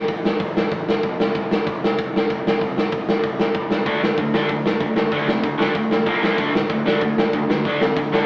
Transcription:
0.08 picked electric bass A1, kick, open hi-hat
0.24 picked electric bass G2, snare
0.40 picked electric bass A1, kick, open hi-hat
0.57 snare
0.72 picked electric bass A1, kick, open hi-hat
0.88 picked electric bass A1, snare
1.03 picked electric bass B1, kick, open hi-hat
1.19 picked electric bass C2, snare
1.35 picked electric bass C2, kick, open hi-hat
1.51 picked electric bass G2, snare
1.67 picked electric bass C2, kick, open hi-hat
1.83 picked electric bass C2, snare
1.99 picked electric bass C2, kick, open hi-hat
2.13 picked electric bass G2, snare
2.30 picked electric bass C2, kick, open hi-hat
2.45 picked electric bass C2, snare
2.61 picked electric bass C2, kick, open hi-hat
2.76 picked electric bass A2, snare
2.92 picked electric bass C2, kick, open hi-hat
3.09 snare
3.24 picked electric bass C2, kick, open hi-hat
3.39 picked electric bass C2, snare
3.54 picked electric bass C2, kick, open hi-hat
3.71 picked electric bass C2, snare
3.85 picked electric bass D2, distorted electric guitar D3 A3 D4, kick, open hi-hat
4.01 picked electric bass A2, distorted electric guitar D3 A3, snare
4.18 picked electric bass D2, distorted electric guitar D3 A3, kick, open hi-hat
4.34 picked electric bass D2, distorted electric guitar D3 A3 D4, snare
4.49 picked electric bass D2, distorted electric guitar D3 A3, kick, open hi-hat
4.66 picked electric bass A2, distorted electric guitar D3 A3, snare
4.80 picked electric bass D2, distorted electric guitar D3 A3, kick, open hi-hat
4.96 picked electric bass D2, distorted electric guitar D3 A3, snare
5.11 picked electric bass D2, distorted electric guitar D3 A3 D4, kick, open hi-hat
5.27 picked electric bass C3, distorted electric guitar D3 A3, snare
5.43 picked electric bass D2, distorted electric guitar D3 A3, kick, open hi-hat
5.58 distorted electric guitar D3 A3 D4, snare
5.74 picked electric bass D2, distorted electric guitar D3 A3, kick, open hi-hat
5.91 picked electric bass A1, distorted electric guitar D3 A3, snare
6.06 picked electric bass A#1, distorted electric guitar A#2 F3 A#3, kick, open hi-hat
6.22 picked electric bass A#1, distorted electric guitar A#2 F3 A#3, snare
6.37 picked electric bass D2, distorted electric guitar D3 A3 D4, kick, open hi-hat
6.54 picked electric bass A2, distorted electric guitar D3 A3, snare
6.70 picked electric bass D2, distorted electric guitar D3 A3, kick, open hi-hat
6.86 picked electric bass D2, distorted electric guitar D3 A3 D4, snare
7.01 picked electric bass D2, distorted electric guitar D3 A3, kick, open hi-hat
7.17 picked electric bass A2, distorted electric guitar D3 A3, snare
7.33 picked electric bass D2, distorted electric guitar D3 A3, kick, open hi-hat
7.49 picked electric bass D2, distorted electric guitar D3 A3, snare
7.65 picked electric bass D2, distorted electric guitar D3 A3 D4, kick, open hi-hat
7.81 picked electric bass C3, distorted electric guitar D3 A3, snare
7.97 picked electric bass D2, distorted electric guitar D3 A3, kick, open hi-hat
8.12 distorted electric guitar D3 A3 D4, snare

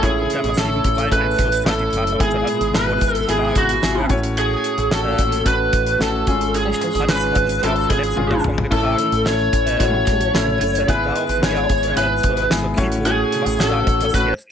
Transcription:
0.02 picked electric bass A1, grand piano A2 E3 A3 C#4 E4 C#5, lead electric guitar G#4, kick, closed hi-hat
0.30 closed hi-hat
0.44 picked electric bass A1, closed hi-hat
0.56 picked electric bass A1, grand piano A3 C#4 E4 A4, lead electric guitar A4, snare
0.84 picked electric bass A1, kick, closed hi-hat
0.98 closed hi-hat
1.10 picked electric bass A1, grand piano A3 C#4 E4 G#4, lead electric guitar B4, kick, closed hi-hat
1.18 grand piano A4
1.38 picked electric bass A1, kick, snare, closed hi-hat
1.52 closed hi-hat
1.64 picked electric bass A1, grand piano A3 C#4 E4 A4, lead electric guitar A4, snare
1.92 picked electric bass F#1, closed hi-hat
2.07 closed hi-hat
2.19 picked electric bass G#1, grand piano G#2 G#3 B3 E4 G#4, lead electric guitar G#4, kick, closed hi-hat
2.47 closed hi-hat
2.60 picked electric bass G#1, closed hi-hat
2.73 picked electric bass G#1, grand piano G#3 B3 E4 B4, lead electric guitar B4, snare
3.01 picked electric bass G#1, kick, closed hi-hat
3.15 closed hi-hat
3.28 picked electric bass G#1, grand piano G#3 B3 E4 G#4, lead electric guitar G#4, closed hi-hat
3.55 picked electric bass G#1, lead electric guitar F#4, kick, closed hi-hat
3.69 closed hi-hat
3.82 picked electric bass G#1, grand piano G#3 B3 E4 G#4, snare
4.09 picked electric bass A1, grand piano A2 A3 C#4 F#4 C#5, kick, closed hi-hat
4.23 closed hi-hat
4.37 lead electric guitar G#4, closed hi-hat
4.64 closed hi-hat
4.78 picked electric bass A1, closed hi-hat
4.91 picked electric bass A1, grand piano A3 C#4 F#4 A4, lead electric guitar A4, snare
5.18 picked electric bass A1, kick, closed hi-hat
5.32 closed hi-hat
5.44 picked electric bass A1, grand piano A3 C#4 F#4 A4, lead electric guitar B4, kick, closed hi-hat
5.73 picked electric bass A1, kick, closed hi-hat
5.87 closed hi-hat
5.99 picked electric bass A1, grand piano A3 C#4 F#4 A4, lead electric guitar A4, snare
6.27 picked electric bass G#1, grand piano G#2 G#3 C#4 F4 G#4, kick, closed hi-hat
6.41 closed hi-hat
6.54 lead electric guitar G#4, closed hi-hat
6.81 closed hi-hat
6.95 picked electric bass G#1, closed hi-hat
7.08 picked electric bass G#1, grand piano G#3 C#4 F4 G#4, lead electric guitar B4, snare
7.35 picked electric bass G#1, kick, closed hi-hat
7.49 closed hi-hat
7.62 picked electric bass G#1, grand piano G#3 C#4 F4 B4, lead electric guitar A4, closed hi-hat
7.76 closed hi-hat
7.90 picked electric bass G#1, lead electric guitar G#4, kick, closed hi-hat
8.03 closed hi-hat
8.16 picked electric bass G#1, grand piano G#3 C#4 F4 G#4, high tom
8.31 mid tom
8.44 picked electric bass G#1, mid tom
8.58 floor tom
8.70 picked electric bass A1, grand piano A2 E3 A3 C#4 E4 A4, lead electric guitar A4, kick, splash
8.98 closed hi-hat
9.12 picked electric bass A1, closed hi-hat
9.24 picked electric bass A1, grand piano A3 C#4 E4 A4, lead electric guitar C#5, snare
9.53 picked electric bass A1, kick, closed hi-hat
9.67 closed hi-hat
9.79 picked electric bass A1, grand piano A3 C#4 E4 F#4, lead electric guitar C#5, kick, closed hi-hat
10.07 picked electric bass A1, kick, snare, closed hi-hat
10.21 closed hi-hat
10.33 picked electric bass A1, grand piano A3 C#4 E4 A4, snare
10.61 picked electric bass F#1, closed hi-hat
10.75 closed hi-hat
10.87 picked electric bass G#1, grand piano G#2 G#3 B3 E4 G#4, lead electric guitar B4, kick, closed hi-hat
11.16 closed hi-hat
11.29 picked electric bass G#1, closed hi-hat
11.41 picked electric bass G#1, grand piano G#3 B3 E4 G#4, lead electric guitar C#5, snare
11.56 closed hi-hat
11.69 picked electric bass G#1, kick, closed hi-hat
11.83 closed hi-hat
11.96 picked electric bass G#1, grand piano G#3 B3 E4 G#4, lead electric guitar B4, closed hi-hat
12.23 picked electric bass G#1, kick, closed hi-hat
12.37 closed hi-hat
12.50 picked electric bass G#1, grand piano G#3 B3 E4 G#4, snare
12.77 picked electric bass A1, grand piano A2 A3 C#4 F#4 C#5, kick, closed hi-hat
12.92 closed hi-hat
13.05 lead electric guitar G#4, closed hi-hat
13.32 closed hi-hat
13.46 picked electric bass A1, closed hi-hat
13.58 picked electric bass A1, grand piano A3 C#4 F#4 A4, lead electric guitar A4, snare
13.87 picked electric bass A1, kick, closed hi-hat
14.01 closed hi-hat
14.13 picked electric bass A1, grand piano A3 C#4 F#4 A4, lead electric guitar B4, kick, closed hi-hat

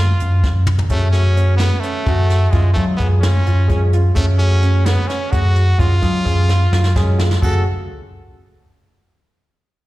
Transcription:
Already playing: picked electric bass F#2, trumpet F4
0.20 picked electric bass F#2, closed hi-hat
0.44 picked electric bass F#2, kick, snare
0.67 mid tom
0.79 floor tom
0.90 picked electric bass F#2, trumpet A3, tine electric piano A3 C#4 F#4 G#4, grand piano C#4, kick, closed hi-hat
1.11 tine electric piano A3 C#4 F#4 G#4, trumpet C#4, snare, closed hi-hat
1.37 grand piano C#4, closed hi-hat
1.57 trumpet B3, snare, closed hi-hat
1.80 trumpet A3, grand piano C#4, closed hi-hat
2.06 picked electric bass F#2, tine electric piano A3 C#4 F#4 G#4, grand piano F#4, kick, closed hi-hat
2.30 snare, closed hi-hat
2.50 picked electric bass F#2, trumpet G#3, tine electric piano G#3 C#4 F4 G#4, grand piano F4, kick, closed hi-hat
2.73 picked electric bass F#3, tine electric piano G#3 C#4 F4 G#4, trumpet A3, grand piano F4, kick, closed hi-hat
2.97 picked electric bass F#2, trumpet B3, grand piano G#4, kick, closed hi-hat
3.20 trumpet C#4, grand piano F4, snare, closed hi-hat
3.46 picked electric bass F#2, grand piano F4, closed hi-hat
3.68 picked electric bass F#2, tine electric piano G#3 C#4 F4 G#4, grand piano C#4, kick, closed hi-hat
3.93 grand piano F4, closed hi-hat
4.14 picked electric bass F#2, tine electric piano A3 C#4 F#4 G#4, trumpet A3, grand piano C#4, kick, closed hi-hat
4.38 tine electric piano A3 C#4 F#4 G#4, trumpet C#4, closed hi-hat
4.63 grand piano C#4, closed hi-hat
4.85 trumpet B3, snare, closed hi-hat
5.08 trumpet C#4, grand piano C#4, snare, closed hi-hat
5.31 picked electric bass F#2, tine electric piano A3 C#4 F#4 G#4, trumpet F#4, grand piano F#4, kick, closed hi-hat
5.56 closed hi-hat
5.78 picked electric bass F#2, tine electric piano G#3 C#4 F4 G#4, grand piano F4, trumpet F4, kick, closed hi-hat
6.01 picked electric bass F#3, tine electric piano G#3 C#4 F4 G#4, grand piano F4, kick, snare, closed hi-hat
6.25 picked electric bass F#2, grand piano G#4, kick, closed hi-hat
6.49 grand piano F4, snare
6.72 picked electric bass F#2, grand piano F4, snare
6.84 snare
6.96 picked electric bass F#2, tine electric piano G#3 C#4 F4 G#4, grand piano C#4, kick, snare
7.19 grand piano F4, snare
7.31 snare
7.40 picked electric bass F#1, tine electric piano A3 C#4 F#4 G#4, grand piano F#4, trumpet A4, kick, crash

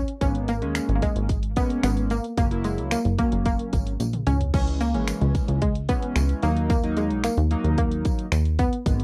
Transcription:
Already playing: synth pluck C#4, downlifter
0.08 closed hi-hat
0.21 analog synth bass G#1, analog polysynth G#3 A#3 B3, synth pluck C#4, kick, closed hi-hat, tambourine
0.35 closed hi-hat
0.48 synth pluck A#3, closed hi-hat, tambourine
0.62 analog synth bass D#2, analog polysynth G#3 A#3 C#4, closed hi-hat
0.75 finger snap, closed hi-hat, tambourine
0.89 analog synth bass G#1, closed hi-hat
0.96 synth pluck A#3
1.02 synth pluck G#3, kick, closed hi-hat, tambourine
1.16 analog synth bass G#1, closed hi-hat
1.29 kick, closed hi-hat, tambourine
1.43 closed hi-hat
1.56 analog polysynth G#3 A#3 C#4, synth pluck B3, kick, closed hi-hat, tambourine
1.70 closed hi-hat
1.83 analog synth bass G#1, synth pluck B3, finger snap, closed hi-hat, tambourine
1.97 closed hi-hat
2.10 synth pluck A#3, closed hi-hat, tambourine
2.24 closed hi-hat
2.37 analog synth bass F#1, analog polysynth F#3 A#3 C#4, synth pluck A#3, kick, closed hi-hat, tambourine
2.51 analog polysynth F#3 A#3 E4, closed hi-hat
2.64 synth pluck G#3, closed hi-hat, tambourine
2.78 analog synth bass C#2, closed hi-hat
2.91 synth pluck A#3, finger snap, closed hi-hat, tambourine
3.05 analog synth bass F#1, closed hi-hat
3.18 analog polysynth F#3 A#3 C#4, synth pluck A#3, kick, closed hi-hat, tambourine
3.32 analog synth bass F#1, closed hi-hat
3.46 synth pluck A#3, kick, closed hi-hat, tambourine
3.59 closed hi-hat
3.73 analog synth bass G#1, kick, closed hi-hat, tambourine
3.87 closed hi-hat
4.00 analog synth bass A#1, closed hi-hat, high tom, tambourine
4.13 closed hi-hat, mid tom
4.27 analog synth bass C#2, synth pluck C#4, closed hi-hat, mid tom, tambourine
4.40 closed hi-hat, floor tom
4.54 analog synth bass C#2, analog polysynth E3 G#3 C#4, synth pluck C#4, kick, crash, tambourine
4.68 closed hi-hat
4.81 synth pluck A#3, closed hi-hat, tambourine
4.94 analog synth bass G#1, analog polysynth E3 G#3 C#4, closed hi-hat
5.08 finger snap, closed hi-hat, tambourine
5.21 analog synth bass C#2, closed hi-hat
5.35 kick, closed hi-hat, tambourine
5.48 analog synth bass C#2, closed hi-hat
5.62 synth pluck G#3, kick, closed hi-hat
5.75 closed hi-hat
5.89 analog polysynth E3 G#3 C#4, synth pluck B3, kick, closed hi-hat, tambourine
6.02 closed hi-hat
6.16 analog synth bass C#2, finger snap, closed hi-hat, tambourine
6.29 closed hi-hat
6.43 analog synth bass D#2, analog polysynth F#3 A#3 D#4, synth pluck A#3, closed hi-hat, tambourine
6.57 closed hi-hat
6.70 synth pluck A#3, kick, closed hi-hat, tambourine
6.83 analog polysynth F#3 A#3 D#4, closed hi-hat
6.97 synth pluck G#3, closed hi-hat, tambourine
7.10 analog synth bass A#1, closed hi-hat
7.24 synth pluck A#3, finger snap, closed hi-hat, tambourine
7.37 analog synth bass D#2, closed hi-hat
7.51 analog polysynth F#3 A#3 D#4, closed hi-hat
7.64 analog synth bass D#2, closed hi-hat
7.78 synth pluck A#3, kick, closed hi-hat
7.92 closed hi-hat
8.05 kick, closed hi-hat, tambourine
8.19 closed hi-hat
8.32 analog synth bass D#2, finger snap, closed hi-hat, tambourine
8.45 closed hi-hat
8.59 synth pluck B3, kick, closed hi-hat, tambourine
8.73 closed hi-hat
8.86 analog synth bass G#1, analog polysynth G#3 A#3 B3, kick, closed hi-hat, tambourine
9.00 closed hi-hat

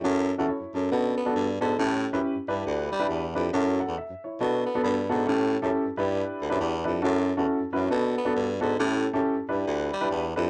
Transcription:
0.04 baritone saxophone F#2, upright piano C#4 E4 F#4 A4
0.38 baritone saxophone E2, upright piano C#4 E4 F#4 A4
0.48 upright piano E4 C#5
0.60 baritone saxophone F#2
0.74 baritone saxophone F#2, upright piano C#4 A4
0.91 baritone saxophone B2, upright piano B3 D4 F#4 A4
1.17 baritone saxophone B3
1.26 upright piano B3 D4 F#4 A4
1.35 baritone saxophone G2
1.61 baritone saxophone G#2, upright piano B3 D4 F#4 A4
1.79 baritone saxophone A2, upright piano C#4 E4 G4 A4
2.13 baritone saxophone F#2, upright piano C#4 E4 G4 B4
2.35 baritone saxophone G2
2.48 baritone saxophone G2, upright piano D4 E4 G4 B4
2.66 baritone saxophone D2
2.92 baritone saxophone G3
3.00 upright piano D4 E4 G4 B4
3.09 baritone saxophone E2
3.35 baritone saxophone F2, upright piano D4 E4 G4 B4
3.53 baritone saxophone F#2, upright piano C#4 E4 F#4 A4
3.80 upright piano A4 F#5
3.88 baritone saxophone E2
3.98 upright piano E5
4.10 baritone saxophone F#2
4.24 upright piano E4 C#5
4.40 baritone saxophone B2, upright piano B3 D4 F#4 A4
4.66 baritone saxophone B3
4.75 upright piano B3 D4 F#4 A4
4.83 baritone saxophone G2, upright piano B5
5.09 baritone saxophone G#2, upright piano B3 D4 F#4 A4 F#5
5.27 baritone saxophone A2, upright piano C#4 E4 G4 A4
5.62 baritone saxophone F#2, upright piano C#4 E4 G4 A4
5.85 baritone saxophone G2
5.97 baritone saxophone G2, upright piano D4 E4 G4 B4
6.42 baritone saxophone D2
6.49 baritone saxophone F#2, upright piano D4 E4 G4 B4
6.60 baritone saxophone E2
6.84 baritone saxophone F2, upright piano D4 E4 G4 B4
7.02 baritone saxophone F#2, upright piano C#4 E4 F#4 A4
7.37 baritone saxophone E2, upright piano C#4 E4 F#4 A4
7.61 baritone saxophone F#2
7.73 baritone saxophone F#2, upright piano C#4 E4 F#4 B4
7.90 baritone saxophone B2, upright piano B3 D4 F#4 A4
8.17 baritone saxophone B3
8.25 upright piano B3 D4 F#4 A4
8.36 baritone saxophone G2
8.61 baritone saxophone G#2, upright piano B3 D4 F#4 A4
8.79 baritone saxophone A2, upright piano C#4 E4 G4 A4
9.13 baritone saxophone F#2, upright piano C#4 E4 G4 A4
9.36 baritone saxophone G2
9.49 baritone saxophone G2, upright piano D4 E4 G4 B4
9.67 baritone saxophone D2
9.93 baritone saxophone G3
10.01 upright piano D4 E4 G4 B4
10.11 baritone saxophone E2
10.36 baritone saxophone F2, upright piano D4 E4 G4 B4

